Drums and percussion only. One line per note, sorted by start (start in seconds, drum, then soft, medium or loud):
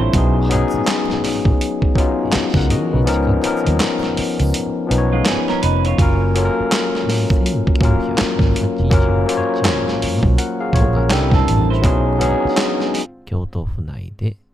0.14 kick loud
0.14 closed hi-hat medium
0.51 closed hi-hat medium
0.88 snare loud
0.88 clap loud
0.88 closed hi-hat medium
1.10 snare soft
1.24 snare soft
1.24 open hi-hat medium
1.45 kick loud
1.61 closed hi-hat medium
1.82 kick medium
1.96 kick medium
1.96 closed hi-hat medium
2.33 snare loud
2.33 clap loud
2.33 closed hi-hat medium
2.54 kick medium
2.54 snare soft
2.70 closed hi-hat medium
3.07 closed hi-hat medium
3.44 closed hi-hat medium
3.67 closed hi-hat soft
3.80 snare loud
3.80 clap loud
3.80 closed hi-hat medium
4.03 snare soft
4.17 open hi-hat medium
4.40 closed hi-hat soft
4.54 closed hi-hat medium
4.91 closed hi-hat medium
5.26 snare loud
5.26 clap loud
5.26 closed hi-hat medium
5.48 snare soft
5.63 closed hi-hat medium
5.85 closed hi-hat soft
5.98 kick loud
5.98 closed hi-hat medium
6.36 closed hi-hat medium
6.72 snare loud
6.72 clap loud
6.72 closed hi-hat medium
6.95 snare soft
7.09 snare soft
7.09 open hi-hat medium
7.30 kick loud
7.46 closed hi-hat medium
7.67 kick medium
7.81 kick medium
7.81 closed hi-hat medium
8.18 snare loud
8.18 clap loud
8.18 closed hi-hat medium
8.39 kick medium
8.39 snare soft
8.56 closed hi-hat medium
8.91 kick loud
8.91 closed hi-hat medium
9.29 closed hi-hat medium
9.65 snare loud
9.65 clap loud
9.65 closed hi-hat medium
9.88 snare soft
10.02 open hi-hat medium
10.23 kick loud
10.38 closed hi-hat medium
10.73 kick medium
10.73 closed hi-hat medium
11.11 snare loud
11.11 clap loud
11.11 closed hi-hat medium
11.32 kick loud
11.32 snare soft
11.48 closed hi-hat medium
11.84 kick loud
11.84 closed hi-hat medium
12.21 closed hi-hat medium
12.57 snare loud
12.57 clap loud
12.57 closed hi-hat medium
12.80 snare soft
12.94 snare soft
12.94 open hi-hat medium